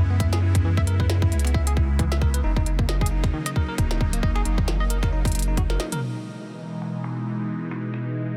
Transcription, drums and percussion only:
0.20 kick loud
0.20 closed hi-hat medium
0.33 snare loud
0.55 finger snap soft
0.55 kick loud
0.55 closed hi-hat medium
0.77 finger snap soft
0.77 kick loud
0.87 closed hi-hat soft
1.00 kick loud
1.10 snare loud
1.22 kick loud
1.32 closed hi-hat soft
1.39 closed hi-hat soft
1.45 finger snap medium
1.45 closed hi-hat medium
1.54 kick loud
1.67 closed hi-hat medium
1.77 kick loud
1.99 kick loud
1.99 closed hi-hat soft
2.12 snare loud
2.22 finger snap medium
2.22 kick loud
2.34 closed hi-hat medium
2.56 kick medium
2.66 closed hi-hat soft
2.79 kick loud
2.89 snare loud
3.01 kick loud
3.06 closed hi-hat medium
3.24 finger snap medium
3.24 kick loud
3.46 finger snap medium
3.46 closed hi-hat medium
3.56 kick loud
3.78 kick loud
3.78 closed hi-hat soft
3.91 snare loud
4.01 kick loud
4.13 finger snap medium
4.13 closed hi-hat medium
4.23 kick loud
4.36 finger snap soft
4.45 closed hi-hat medium
4.58 kick loud
4.68 snare loud
4.90 closed hi-hat medium
5.03 finger snap medium
5.03 kick loud
5.25 kick loud
5.25 closed hi-hat soft
5.28 closed hi-hat medium
5.32 closed hi-hat medium
5.35 closed hi-hat medium
5.39 closed hi-hat medium
5.42 closed hi-hat medium
5.57 kick loud
5.57 closed hi-hat medium
5.70 snare medium
5.80 snare medium
5.92 closed hi-hat medium
5.92 mid tom medium
6.82 finger snap medium
7.04 finger snap medium
7.71 finger snap soft
7.94 finger snap soft

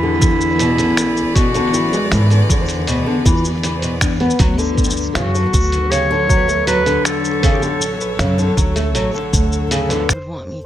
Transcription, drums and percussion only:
0.22 kick loud
0.22 shaker medium
0.41 shaker soft
0.59 open hi-hat medium
0.59 shaker soft
0.78 open hi-hat soft
0.78 shaker soft
0.97 finger snap medium
0.97 shaker medium
1.17 shaker soft
1.35 kick loud
1.35 open hi-hat medium
1.35 shaker soft
1.54 open hi-hat soft
1.54 shaker soft
1.74 shaker medium
1.93 shaker soft
2.12 finger snap medium
2.12 open hi-hat medium
2.12 shaker soft
2.30 open hi-hat soft
2.30 shaker soft
2.50 kick medium
2.50 shaker medium
2.68 open hi-hat soft
2.68 shaker soft
2.87 open hi-hat medium
2.87 shaker soft
3.26 kick loud
3.26 shaker medium
3.45 shaker soft
3.63 open hi-hat medium
3.63 shaker soft
3.82 open hi-hat soft
3.82 shaker soft
4.01 finger snap medium
4.01 kick medium
4.01 shaker medium
4.20 open hi-hat soft
4.30 shaker soft
4.39 kick loud
4.39 open hi-hat medium
4.39 shaker soft
4.59 shaker soft
4.78 kick medium
4.78 shaker soft
4.84 shaker soft
4.90 shaker medium
4.97 shaker soft
5.15 finger snap medium
5.15 open hi-hat medium
5.15 shaker soft
5.35 shaker soft
5.54 kick loud
5.54 shaker medium
5.72 open hi-hat soft
5.72 shaker soft
5.92 open hi-hat medium
5.92 shaker soft
6.29 kick loud
6.29 shaker medium
6.49 shaker soft
6.67 open hi-hat medium
6.67 shaker soft
6.86 open hi-hat soft
6.86 shaker soft
7.05 finger snap medium
7.05 shaker medium
7.25 shaker soft
7.43 kick loud
7.43 open hi-hat medium
7.43 shaker soft
7.62 shaker soft
7.81 shaker medium
8.01 shaker soft
8.19 finger snap medium
8.19 open hi-hat medium
8.19 shaker soft
8.39 shaker soft
8.57 kick medium
8.57 shaker medium
8.76 open hi-hat soft
8.76 shaker soft
8.95 open hi-hat medium
8.95 shaker soft
9.33 kick medium
9.33 shaker medium
9.52 shaker soft
9.71 open hi-hat medium
9.71 shaker soft
9.90 open hi-hat soft
9.90 shaker soft
10.09 finger snap medium
10.09 kick soft
10.09 shaker medium

